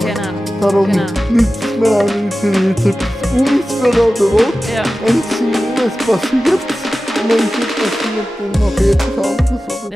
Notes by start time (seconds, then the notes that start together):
Already playing: F3 G#3 D#4 G4 G#4 C5 D#5
0.00 F3 D#4 G4 G#4 C5, maracas
0.16 cross-stick, closed hi-hat, maracas
0.23 G#4, closed hi-hat, maracas
0.47 G#4, maracas
0.62 maracas
0.69 G#4, closed hi-hat, maracas
0.85 cross-stick
0.93 F3 D#4 G4 G#4 C5, maracas
1.08 closed hi-hat, maracas
1.16 A#1 C#4 F4 G#4 C5 C#5, kick, snare, closed hi-hat, riser
1.39 A#1, cross-stick, open hi-hat
1.54 closed hi-hat
1.62 C#4 G#4 C5, kick, snare, closed hi-hat
1.85 C#4 G#4 C5 F5, open hi-hat
2.00 cross-stick
2.08 kick, snare, closed hi-hat
2.31 C#5, open hi-hat
2.54 kick, snare, closed hi-hat
2.77 A#2, open hi-hat
2.93 closed hi-hat
3.00 A#1 C#5, kick, snare, closed hi-hat
3.23 A#1 C#5, cross-stick, open hi-hat
3.39 closed hi-hat
3.47 C#4 G#4 C5, kick, snare, closed hi-hat
3.70 C#4 G#4 C5, open hi-hat
3.85 cross-stick
3.93 A#1 A#4, kick, snare, closed hi-hat
4.16 G#4, open hi-hat
4.31 C#2
4.39 G4, kick, snare, closed hi-hat
4.54 F1
4.62 D#4 G4, open hi-hat
4.77 closed hi-hat
4.85 F1 D#5, kick, snare, closed hi-hat
5.08 F1, snare, open hi-hat
5.23 closed hi-hat
5.31 D#4 G4 G#4, kick, snare, closed hi-hat
5.54 D#4 G4 G#4 G5, snare, open hi-hat
5.77 kick, snare, closed hi-hat
6.00 D#5, snare, open hi-hat
6.23 kick, snare, closed hi-hat
6.46 F2, snare, open hi-hat
6.62 closed hi-hat
6.70 F1 D#5, kick, snare, closed hi-hat
6.85 snare
6.93 F1 D#5, snare, open hi-hat
7.08 snare, closed hi-hat
7.16 D#4 G4 G#4, kick, snare, closed hi-hat
7.31 snare
7.39 D#4 G4 G#4, snare, open hi-hat
7.54 snare
7.62 F1 A#4, kick, snare, closed hi-hat
7.69 snare
7.77 snare
7.81 G#4, snare
7.85 snare, open hi-hat
7.93 snare
8.00 G#1, snare
8.04 snare
8.54 A#1 C#4 G#4 C5 C#5, kick, closed hi-hat, crash
8.77 A#1, cross-stick, open hi-hat
8.93 kick, closed hi-hat
9.00 C#4 G#4 C5, clap, closed hi-hat
9.23 C#4 G#4 C5 F5, open hi-hat
9.39 kick, cross-stick
9.47 closed hi-hat
9.70 C#5, open hi-hat